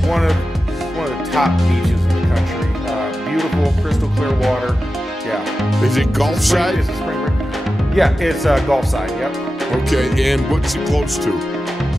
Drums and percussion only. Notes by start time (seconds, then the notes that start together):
0.03 closed hi-hat
0.16 kick
0.29 snare, clap, closed hi-hat
0.55 kick, closed hi-hat
0.81 closed hi-hat
1.07 closed hi-hat
1.32 snare, clap, closed hi-hat
1.59 open hi-hat
1.84 kick, closed hi-hat
1.97 closed hi-hat
2.10 closed hi-hat
2.23 kick
2.36 snare, clap, closed hi-hat
2.62 kick, closed hi-hat
2.88 closed hi-hat
3.14 closed hi-hat
3.39 snare, clap, closed hi-hat
3.65 kick, open hi-hat
3.91 kick, closed hi-hat
4.04 closed hi-hat
4.17 closed hi-hat
4.30 kick
4.43 snare, clap, closed hi-hat
4.69 kick, closed hi-hat
4.95 closed hi-hat
5.20 closed hi-hat
5.46 snare, clap, closed hi-hat
5.72 open hi-hat
5.98 kick
6.37 kick
6.50 snare, clap
6.76 kick
7.27 kick
7.53 snare, clap
7.79 kick
8.05 kick, closed hi-hat
8.18 closed hi-hat
8.31 closed hi-hat
8.44 kick
8.57 snare, clap, closed hi-hat
8.83 kick, closed hi-hat
9.08 closed hi-hat
9.34 closed hi-hat
9.60 snare, clap, closed hi-hat
9.86 open hi-hat
10.12 kick, closed hi-hat
10.25 closed hi-hat
10.38 closed hi-hat
10.51 kick
10.64 snare, clap, closed hi-hat
10.90 kick, closed hi-hat
11.15 closed hi-hat
11.41 closed hi-hat
11.67 snare, clap, closed hi-hat
11.93 kick, open hi-hat